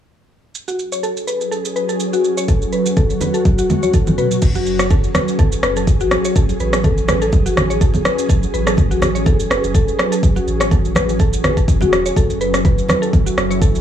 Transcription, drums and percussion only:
0.55 shaker medium
0.68 shaker soft
0.79 shaker soft
0.92 shaker medium
1.04 shaker soft
1.17 shaker soft
1.28 shaker medium
1.41 shaker soft
1.52 shaker medium
1.65 shaker medium
1.76 shaker soft
1.89 shaker soft
2.00 shaker medium
2.13 shaker soft
2.24 shaker soft
2.38 shaker medium
2.48 kick loud
2.48 muted conga soft
2.48 high conga medium
2.48 shaker medium
2.62 shaker soft
2.73 shaker soft
2.86 muted conga soft
2.86 shaker medium
2.97 kick loud
2.97 high conga medium
2.97 low conga loud
2.97 shaker soft
3.10 shaker medium
3.21 muted conga medium
3.21 high conga medium
3.21 low conga medium
3.21 shaker medium
3.34 shaker medium
3.45 kick loud
3.45 high conga medium
3.45 shaker medium
3.58 shaker medium
3.70 high tom medium
3.70 muted conga soft
3.70 low conga loud
3.70 shaker medium
3.83 high conga medium
3.83 shaker medium
3.94 kick loud
3.94 mid tom medium
3.94 shaker medium
4.07 mid tom medium
4.07 muted conga soft
4.07 high conga medium
4.07 low conga loud
4.07 shaker medium
4.18 mid tom medium
4.18 shaker soft
4.31 mid tom medium
4.31 shaker medium
4.42 kick loud
4.42 crash medium
4.42 high conga medium
4.42 shaker medium
4.55 muted conga medium
4.55 shaker soft
4.66 shaker soft
4.79 cross-stick medium
4.79 shaker medium
4.90 kick loud
4.90 muted conga soft
4.90 high conga medium
4.90 low conga medium
4.90 shaker soft
5.04 shaker medium
5.15 cross-stick medium
5.15 high conga medium
5.15 low conga medium
5.15 shaker medium
5.28 shaker medium
5.39 kick loud
5.39 muted conga medium
5.39 low conga loud
5.39 shaker medium
5.52 shaker medium
5.63 cross-stick medium
5.63 shaker soft
5.76 muted conga soft
5.76 shaker soft
5.87 kick loud
5.87 shaker medium
6.00 shaker soft
6.11 cross-stick medium
6.11 muted conga soft
6.11 shaker medium
6.25 shaker medium
6.35 kick loud
6.35 high conga medium
6.35 shaker medium
6.49 muted conga soft
6.49 shaker soft
6.60 shaker soft
6.73 cross-stick medium
6.73 shaker medium
6.83 kick loud
6.83 muted conga soft
6.83 high conga medium
6.83 low conga loud
6.83 shaker medium
6.98 shaker medium
7.08 cross-stick medium
7.08 high conga medium
7.08 low conga medium
7.08 shaker medium
7.22 shaker medium
7.32 kick loud
7.32 muted conga soft
7.32 high conga loud
7.32 shaker medium
7.46 shaker medium
7.57 cross-stick medium
7.57 low conga loud
7.57 shaker medium
7.70 muted conga soft
7.70 shaker medium
7.81 kick loud
7.81 shaker loud
7.94 high conga medium
7.94 low conga loud
7.94 shaker medium
8.05 cross-stick medium
8.05 muted conga medium
8.05 shaker medium
8.19 shaker medium
8.29 kick loud
8.29 high conga medium
8.29 shaker loud
8.43 muted conga soft
8.43 shaker medium
8.54 shaker medium
8.67 cross-stick medium
8.67 shaker medium
8.77 kick loud
8.77 muted conga soft
8.77 high conga medium
8.77 low conga medium
8.77 shaker medium
8.91 shaker medium
9.02 cross-stick medium
9.02 high conga medium
9.02 low conga medium
9.02 shaker medium
9.16 shaker soft
9.26 kick loud
9.26 muted conga medium
9.26 low conga loud
9.26 shaker medium
9.40 shaker loud
9.51 cross-stick medium
9.51 shaker medium
9.64 muted conga soft
9.64 shaker medium
9.75 kick loud
9.75 shaker medium
9.88 shaker medium
9.99 cross-stick medium
9.99 muted conga soft
9.99 shaker medium
10.12 shaker loud
10.23 kick loud
10.23 high conga medium
10.23 shaker medium
10.36 muted conga soft
10.36 shaker soft
10.48 shaker medium
10.61 cross-stick medium
10.61 shaker loud
10.71 kick loud
10.71 muted conga soft
10.71 high conga medium
10.71 low conga medium
10.71 shaker medium
10.85 shaker medium
10.95 cross-stick medium
10.95 high conga medium
10.95 low conga medium
10.95 shaker medium
11.09 shaker medium
11.19 kick loud
11.19 muted conga medium
11.19 high conga medium
11.19 shaker medium
11.33 shaker loud
11.44 cross-stick medium
11.44 low conga medium
11.44 shaker medium
11.57 kick medium
11.57 muted conga soft
11.57 shaker medium
11.68 kick loud
11.68 shaker medium
11.81 high conga medium
11.81 low conga loud
11.81 shaker medium
11.93 cross-stick medium
11.93 muted conga soft
11.93 shaker medium
12.06 shaker medium
12.16 kick loud
12.16 high conga medium
12.16 shaker medium
12.30 muted conga soft
12.30 shaker medium
12.41 shaker medium
12.54 cross-stick medium
12.54 shaker medium
12.65 kick loud
12.65 muted conga soft
12.65 high conga medium
12.65 low conga medium
12.65 shaker medium
12.78 shaker medium
12.88 cross-stick medium
12.88 high conga medium
12.88 low conga medium
12.88 shaker medium
13.03 shaker soft
13.13 kick loud
13.13 muted conga soft
13.13 low conga medium
13.13 shaker medium
13.27 shaker medium
13.38 cross-stick medium
13.38 shaker medium
13.51 muted conga soft
13.51 shaker medium
13.62 kick loud
13.62 shaker medium
13.75 shaker soft

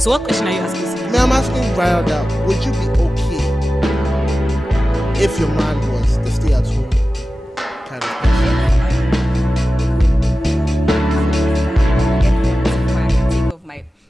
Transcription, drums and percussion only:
0.08 closed hi-hat medium
0.29 snare loud
0.29 closed hi-hat medium
0.52 closed hi-hat medium
0.74 closed hi-hat medium
0.96 closed hi-hat medium
1.18 kick loud
1.18 closed hi-hat medium
1.41 closed hi-hat medium
1.62 closed hi-hat medium
1.85 closed hi-hat medium
2.07 snare loud
2.07 closed hi-hat medium
2.29 closed hi-hat soft
2.50 closed hi-hat medium
2.73 closed hi-hat medium
2.95 kick loud
2.95 closed hi-hat medium
3.16 closed hi-hat medium
3.39 closed hi-hat medium
3.62 closed hi-hat soft
3.83 snare loud
3.83 closed hi-hat medium
4.05 closed hi-hat soft
4.28 closed hi-hat medium
4.49 closed hi-hat medium
4.71 kick loud
4.71 closed hi-hat medium
4.94 closed hi-hat soft
5.15 closed hi-hat medium
5.38 closed hi-hat soft
5.59 snare loud
5.59 closed hi-hat medium
5.82 closed hi-hat soft
6.03 kick medium
6.03 closed hi-hat medium
6.26 closed hi-hat soft
6.47 kick loud
6.47 closed hi-hat medium
6.71 closed hi-hat soft
6.92 kick medium
6.92 closed hi-hat medium
7.15 closed hi-hat medium
7.58 clap medium
8.02 clap medium
8.24 kick loud
8.24 closed hi-hat medium
8.24 crash medium
8.46 closed hi-hat medium
8.68 kick loud
8.68 closed hi-hat loud
8.90 closed hi-hat medium
9.13 snare loud
9.13 closed hi-hat medium
9.35 closed hi-hat medium
9.56 closed hi-hat loud
9.79 closed hi-hat medium
10.01 kick loud
10.01 closed hi-hat medium
10.22 closed hi-hat medium
10.45 closed hi-hat loud
10.67 closed hi-hat medium
10.88 snare loud
10.88 closed hi-hat medium
11.11 closed hi-hat medium
11.33 closed hi-hat loud
11.55 closed hi-hat medium
11.76 kick loud
11.76 closed hi-hat medium
11.99 closed hi-hat medium
12.21 kick loud
12.21 closed hi-hat loud
12.44 closed hi-hat medium
12.65 snare loud
12.65 closed hi-hat medium
12.88 closed hi-hat medium
13.09 kick medium
13.09 closed hi-hat medium
13.31 closed hi-hat medium

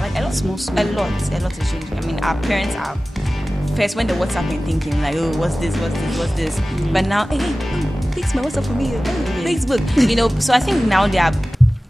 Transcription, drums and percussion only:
0.16 finger snap medium
0.16 closed hi-hat medium
0.37 closed hi-hat medium
0.57 open hi-hat medium
0.78 snare loud
0.78 closed hi-hat medium
0.99 finger snap soft
0.99 closed hi-hat medium
1.19 closed hi-hat medium
1.40 kick medium
1.40 open hi-hat medium
1.50 finger snap medium
1.61 kick loud
1.61 closed hi-hat medium
1.81 finger snap medium
1.81 closed hi-hat medium
2.02 closed hi-hat medium
2.23 open hi-hat medium
2.44 snare loud
2.44 closed hi-hat medium
2.64 finger snap medium
2.64 closed hi-hat medium
2.85 closed hi-hat medium
2.95 kick medium
3.06 open hi-hat medium
3.16 finger snap medium
3.26 kick loud
3.26 closed hi-hat medium
3.47 finger snap medium
3.47 closed hi-hat medium
3.68 closed hi-hat medium
3.88 open hi-hat medium
4.09 snare loud
4.09 closed hi-hat medium
4.30 finger snap medium
4.30 closed hi-hat soft
4.50 closed hi-hat medium
4.71 kick medium
4.71 open hi-hat medium
4.81 finger snap medium
4.92 kick loud
4.92 closed hi-hat medium
5.12 finger snap medium
5.12 closed hi-hat medium
5.33 closed hi-hat medium
5.54 open hi-hat medium
5.75 snare loud
5.75 closed hi-hat medium
5.95 finger snap medium
5.95 closed hi-hat soft
6.16 closed hi-hat medium
6.26 kick medium
6.37 open hi-hat medium
6.47 finger snap medium
6.57 kick loud
6.57 closed hi-hat medium
6.78 finger snap medium
6.78 closed hi-hat medium
6.99 closed hi-hat medium
7.19 open hi-hat medium
7.40 snare loud
7.40 clap medium
7.40 closed hi-hat medium
7.61 finger snap medium
7.61 closed hi-hat medium
7.81 closed hi-hat medium
8.02 kick medium
8.02 open hi-hat medium
8.12 finger snap medium
8.23 kick loud
8.23 closed hi-hat medium
8.43 finger snap medium
8.43 closed hi-hat medium
8.64 closed hi-hat medium
8.85 open hi-hat medium
9.06 snare loud
9.06 clap medium
9.06 closed hi-hat medium
9.26 finger snap medium
9.26 closed hi-hat soft
9.47 closed hi-hat medium
9.57 kick medium
9.68 open hi-hat loud
9.78 finger snap medium
9.88 kick loud
9.88 closed hi-hat medium
10.09 finger snap medium
10.09 closed hi-hat medium
10.30 closed hi-hat medium
10.50 open hi-hat medium
10.71 snare loud
10.71 clap medium
10.71 closed hi-hat medium
10.92 finger snap medium
10.92 closed hi-hat medium
11.12 closed hi-hat medium
11.33 kick medium
11.33 open hi-hat medium
11.44 finger snap medium

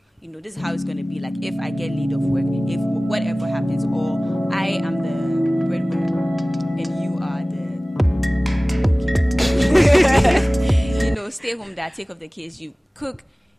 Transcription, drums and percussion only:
0.84 closed hi-hat medium
1.30 closed hi-hat medium
1.77 closed hi-hat medium
1.93 closed hi-hat soft
2.23 closed hi-hat medium
2.39 closed hi-hat soft
2.69 closed hi-hat medium
2.84 closed hi-hat soft
3.15 closed hi-hat soft
3.61 closed hi-hat medium
3.77 closed hi-hat soft
4.08 closed hi-hat medium
4.23 closed hi-hat soft
4.54 closed hi-hat medium
5.00 closed hi-hat medium
5.46 closed hi-hat medium
5.61 closed hi-hat soft
5.92 closed hi-hat medium
6.08 closed hi-hat soft
6.38 closed hi-hat medium
6.54 closed hi-hat soft
6.85 closed hi-hat medium
8.00 kick loud
8.23 closed hi-hat medium
8.23 claves medium
8.46 finger snap medium
8.69 finger snap medium
8.69 closed hi-hat medium
8.84 kick loud
9.08 claves medium
9.15 kick medium
9.15 closed hi-hat medium
9.15 claves medium
9.31 closed hi-hat soft
9.39 finger snap medium
9.62 closed hi-hat medium
9.62 claves medium
9.78 closed hi-hat soft
9.85 kick loud
10.08 closed hi-hat medium
10.31 finger snap medium
10.54 closed hi-hat medium
10.69 kick loud
11.00 closed hi-hat medium
11.00 claves soft

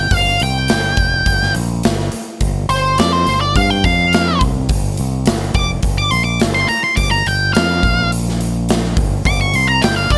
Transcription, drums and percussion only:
0.11 kick loud
0.11 open hi-hat medium
0.40 open hi-hat medium
0.68 snare loud
0.68 open hi-hat medium
0.97 kick loud
0.97 open hi-hat medium
1.26 kick medium
1.26 open hi-hat medium
1.42 snare soft
1.55 open hi-hat medium
1.83 snare loud
1.83 open hi-hat medium
2.00 snare soft
2.12 open hi-hat medium
2.41 kick medium
2.41 open hi-hat medium
2.69 open hi-hat soft
2.98 snare loud
2.98 open hi-hat medium
3.27 open hi-hat medium
3.56 kick loud
3.56 open hi-hat medium
3.84 kick medium
3.84 open hi-hat medium
4.13 snare loud
4.13 open hi-hat medium
4.41 kick loud
4.41 open hi-hat medium
4.69 kick loud
4.69 open hi-hat medium
4.97 open hi-hat medium
5.26 snare loud
5.26 open hi-hat medium
5.54 kick loud
5.54 open hi-hat medium
5.83 kick medium
5.83 open hi-hat medium
6.11 open hi-hat medium
6.40 snare loud
6.40 open hi-hat medium
6.56 snare soft
6.68 open hi-hat medium
6.97 kick medium
6.97 open hi-hat medium
7.26 open hi-hat soft
7.55 snare loud
7.55 open hi-hat medium
7.83 kick loud
7.83 open hi-hat soft
8.12 open hi-hat medium
8.28 snare soft
8.41 open hi-hat medium
8.69 snare loud
8.69 open hi-hat medium
8.85 snare soft
8.97 kick loud
8.97 open hi-hat medium
9.25 kick loud
9.25 open hi-hat medium
9.54 open hi-hat medium
9.82 snare loud
9.82 open hi-hat medium
10.10 kick loud
10.10 open hi-hat medium

